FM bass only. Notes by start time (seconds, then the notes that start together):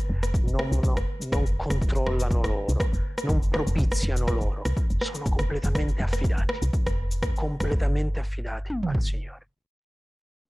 0.10 F1
0.47 F1
0.72 C2
0.96 F1
1.32 F1
1.70 F1
2.06 F1
2.44 F1
2.69 C2
2.93 F1
3.29 F1
3.67 F1
4.03 F1
4.41 F1
4.65 C2
4.90 F1
5.26 F1
5.64 F1
6.00 F1
6.38 F1
6.62 C2
6.87 F1
7.22 F2
7.60 F1
7.72 G1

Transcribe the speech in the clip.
non, non controllano loro, non propiziano loro, sono completamente affidati, completamente affidati al Signore.